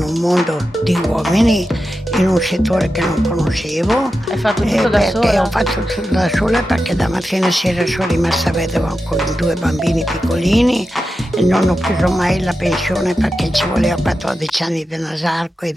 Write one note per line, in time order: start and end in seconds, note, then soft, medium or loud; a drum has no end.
0.08 closed hi-hat medium
0.16 closed hi-hat loud
0.30 closed hi-hat medium
0.38 cross-stick medium
0.38 clap loud
0.52 closed hi-hat soft
0.60 0.70 D1 loud
0.60 closed hi-hat medium
0.74 0.85 A4 loud
0.74 cross-stick soft
0.74 closed hi-hat medium
0.82 0.92 D1 loud
0.96 clap medium
0.96 closed hi-hat soft
1.04 1.42 D2 medium
1.04 1.16 D5 medium
1.04 kick medium
1.04 closed hi-hat loud
1.18 closed hi-hat medium
1.26 1.38 E5 medium
1.26 clap loud
1.40 1.67 G1 medium
1.40 kick loud
1.40 closed hi-hat medium
1.48 1.60 D5 medium
1.48 closed hi-hat medium
1.63 closed hi-hat medium
1.70 2.38 G1 loud
1.70 1.87 B4 loud
1.70 kick loud
1.85 closed hi-hat medium
1.92 closed hi-hat loud
2.07 2.18 B4 medium
2.07 closed hi-hat medium
2.15 cross-stick medium
2.15 clap loud
2.29 closed hi-hat soft
2.37 2.47 D1 loud
2.37 2.53 B4 loud
2.37 closed hi-hat medium
2.51 cross-stick soft
2.51 closed hi-hat medium
2.59 2.69 D2 medium
2.73 2.79 D5 medium
2.73 closed hi-hat soft
2.81 3.10 G1 medium
2.81 kick loud
2.81 closed hi-hat loud
2.95 3.06 B4 loud
2.95 closed hi-hat medium
3.03 clap loud
3.17 3.31 D2 medium
3.17 closed hi-hat medium
3.25 3.41 B4 medium
3.25 closed hi-hat loud
3.39 3.45 G1 loud
3.39 closed hi-hat medium
3.47 kick loud
3.61 closed hi-hat medium
3.69 closed hi-hat loud
3.83 kick medium
3.83 closed hi-hat medium
3.91 cross-stick medium
3.91 clap loud
4.05 closed hi-hat soft
4.13 4.23 D1 loud
4.13 closed hi-hat loud
4.27 4.38 F#4 loud
4.27 cross-stick soft
4.27 closed hi-hat medium
4.35 4.45 D1 loud
4.49 clap medium
4.49 closed hi-hat soft
4.57 4.95 D2 medium
4.57 4.69 G4 medium
4.57 kick loud
4.57 closed hi-hat loud
4.72 closed hi-hat medium
4.79 4.91 A4 medium
4.79 clap loud
4.93 5.20 G1 medium
4.93 kick loud
4.93 closed hi-hat medium
5.01 5.13 C#5 medium
5.01 closed hi-hat medium
5.16 closed hi-hat medium
5.23 5.91 A1 medium
5.23 5.39 B4 loud
5.23 kick loud
5.23 tambourine medium
5.38 closed hi-hat medium
5.38 tambourine soft
5.45 closed hi-hat loud
5.45 tambourine medium
5.60 5.71 B4 medium
5.60 closed hi-hat medium
5.60 tambourine soft
5.68 cross-stick medium
5.68 clap loud
5.68 tambourine medium
5.82 closed hi-hat soft
5.90 6.00 E1 loud
5.90 6.06 B4 loud
5.90 closed hi-hat medium
5.90 tambourine loud
6.04 cross-stick soft
6.04 closed hi-hat medium
6.04 tambourine soft
6.12 6.22 E2 medium
6.12 tambourine medium
6.26 6.32 D5 medium
6.26 closed hi-hat soft
6.34 6.63 A1 medium
6.34 kick loud
6.34 closed hi-hat loud
6.34 tambourine loud
6.48 6.59 B4 medium
6.48 closed hi-hat medium
6.48 tambourine soft
6.55 clap loud
6.55 tambourine medium
6.70 6.84 E2 medium
6.70 closed hi-hat medium
6.78 6.94 B4 medium
6.78 closed hi-hat loud
6.78 tambourine medium
6.92 6.98 A1 loud
6.92 closed hi-hat medium
6.92 tambourine soft
7.00 kick loud
7.00 tambourine medium
7.14 closed hi-hat soft
7.14 tambourine soft
7.22 closed hi-hat loud
7.22 tambourine medium
7.36 closed hi-hat medium
7.36 tambourine soft
7.44 cross-stick medium
7.44 clap loud
7.44 tambourine medium
7.58 closed hi-hat soft
7.66 7.76 E1 loud
7.66 closed hi-hat loud
7.66 tambourine loud
7.80 7.91 F#4 loud
7.80 cross-stick soft
7.80 closed hi-hat medium
7.80 tambourine soft
7.88 7.98 E1 medium
7.88 tambourine medium
8.02 clap medium
8.02 closed hi-hat soft
8.10 8.48 E2 medium
8.10 8.22 B4 medium
8.10 kick loud
8.10 closed hi-hat loud
8.10 tambourine loud
8.24 closed hi-hat medium
8.24 tambourine soft
8.32 8.44 C#5 medium
8.32 clap loud
8.32 tambourine medium
8.46 8.73 A1 loud
8.46 kick loud
8.46 closed hi-hat medium
8.54 8.66 B4 medium
8.54 closed hi-hat loud
8.54 tambourine loud
8.69 closed hi-hat medium
8.69 tambourine soft
8.76 9.44 A1 loud
8.76 8.92 C#5 loud
8.76 kick loud
8.76 tambourine medium
8.90 closed hi-hat soft
8.90 tambourine soft
8.98 closed hi-hat loud
8.98 tambourine medium
9.13 9.24 C#5 loud
9.13 closed hi-hat medium
9.13 tambourine soft
9.21 cross-stick medium
9.21 clap loud
9.21 tambourine medium
9.35 closed hi-hat soft
9.43 9.53 E1 loud
9.43 9.59 C#5 loud
9.43 closed hi-hat medium
9.43 tambourine loud
9.57 cross-stick soft
9.57 closed hi-hat medium
9.57 tambourine soft
9.64 9.75 E2 medium
9.64 tambourine medium
9.79 9.85 E5 medium
9.79 closed hi-hat soft
9.87 10.16 A1 medium
9.87 kick loud
9.87 closed hi-hat loud
9.87 tambourine medium
10.01 10.12 C#5 loud
10.01 closed hi-hat medium
10.01 tambourine soft
10.08 clap loud
10.08 tambourine medium
10.23 10.37 E2 medium
10.23 closed hi-hat medium
10.31 10.47 C#5 loud
10.31 closed hi-hat medium
10.31 tambourine loud
10.45 10.51 A1 loud
10.45 closed hi-hat medium
10.45 tambourine soft
10.53 kick loud
10.53 tambourine medium
10.67 closed hi-hat soft
10.67 tambourine soft
10.75 closed hi-hat loud
10.75 tambourine medium
10.89 closed hi-hat medium
10.89 tambourine soft
10.97 cross-stick medium
10.97 clap loud
10.97 tambourine medium
11.11 closed hi-hat soft
11.19 11.29 E1 loud
11.19 closed hi-hat medium
11.19 tambourine loud
11.33 11.44 G#4 loud
11.33 cross-stick soft
11.33 closed hi-hat medium
11.33 tambourine soft
11.41 11.51 E1 loud
11.41 tambourine soft
11.55 clap medium
11.55 closed hi-hat soft
11.62 12.01 E2 medium
11.62 11.75 C#5 medium
11.62 kick loud
11.62 closed hi-hat loud
11.62 tambourine medium
11.77 closed hi-hat medium
11.77 tambourine soft
11.84 11.97 E5 medium
11.84 clap loud
11.84 tambourine medium
11.99 12.26 G1 medium
11.99 kick loud
11.99 closed hi-hat medium
12.07 12.19 F#5 medium
12.07 closed hi-hat medium
12.07 tambourine loud
12.21 closed hi-hat medium
12.21 tambourine soft
12.29 12.97 G1 loud
12.29 12.45 D5 loud
12.29 kick loud
12.29 tambourine medium
12.43 closed hi-hat medium
12.43 tambourine soft
12.52 closed hi-hat loud
12.52 tambourine medium
12.66 12.77 D5 medium
12.66 closed hi-hat medium
12.66 tambourine soft
12.73 cross-stick medium
12.73 clap loud
12.73 tambourine medium
12.88 closed hi-hat soft
12.95 13.06 D1 loud
12.95 13.12 D5 medium
12.95 closed hi-hat medium
12.95 tambourine medium
13.10 cross-stick soft
13.10 closed hi-hat medium
13.10 tambourine soft
13.17 13.28 D2 medium
13.17 tambourine soft
13.32 13.38 F#5 medium
13.32 closed hi-hat soft
13.39 13.69 G1 medium
13.39 kick loud
13.39 closed hi-hat loud
13.39 tambourine medium
13.54 13.65 D5 medium
13.54 closed hi-hat medium
13.54 tambourine soft
13.62 clap loud
13.62 tambourine medium
13.76 13.90 D2 medium
13.76 closed hi-hat medium
13.83 14.00 D5 medium
13.83 closed hi-hat medium
13.83 tambourine loud
13.98 14.03 G1 loud
13.98 closed hi-hat medium
13.98 tambourine soft
14.06 kick loud
14.06 tambourine medium
14.20 closed hi-hat medium
14.20 tambourine soft
14.28 closed hi-hat loud
14.28 tambourine medium
14.42 closed hi-hat medium
14.42 tambourine soft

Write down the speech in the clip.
un mondo di uomini in un settore che non conoscevo. Hai fatto tutto eh, da sola? Ho fatto tutto da sola perché da mattina a sera sono rimasta vedova con due bambini piccolini e non ho preso mai la pensione perché ci voleva 14 anni di Nasarco ed